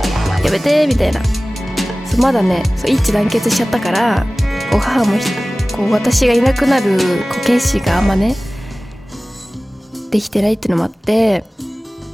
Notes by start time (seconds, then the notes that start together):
Already playing: F#1 D3 F#3 B3 F#4 A4
0.04 E3, cross-stick, snare, clap, closed hi-hat, crash
0.16 A1
0.26 F#2, cross-stick, closed hi-hat
0.37 kick, closed hi-hat
0.48 closed hi-hat, crash
0.69 closed hi-hat
0.91 C#3 F#3 A3 E4 A4, kick, closed hi-hat, sub drop
1.13 closed hi-hat
1.24 kick, cross-stick, closed hi-hat
1.34 closed hi-hat
1.56 F#3, closed hi-hat
1.78 snare, clap, closed hi-hat
1.90 cross-stick
2.11 kick, closed hi-hat
2.21 F#3, closed hi-hat
2.65 kick, closed hi-hat
2.87 E3, closed hi-hat
2.98 kick, cross-stick, closed hi-hat
3.08 closed hi-hat
3.30 closed hi-hat
3.52 A3, cross-stick, snare, clap, closed hi-hat
3.74 cross-stick
3.85 closed hi-hat
3.95 closed hi-hat
4.17 kick
4.39 C#4 B4, kick, closed hi-hat
4.60 closed hi-hat
4.72 kick, cross-stick, closed hi-hat
4.82 closed hi-hat
5.04 B3, closed hi-hat
5.26 snare, clap, closed hi-hat
5.37 cross-stick
5.59 kick, closed hi-hat
5.69 A3, closed hi-hat
6.13 kick, closed hi-hat
6.34 B3, closed hi-hat
6.46 kick, cross-stick, closed hi-hat
6.56 closed hi-hat
6.68 snare
6.78 closed hi-hat
7.00 C#4, cross-stick, snare, clap, closed hi-hat
7.21 cross-stick
7.33 closed hi-hat
7.43 closed hi-hat
7.65 kick
7.87 F#1 C#3 F#3 A3 C#4 E4 A4, snare, floor tom, crash, impact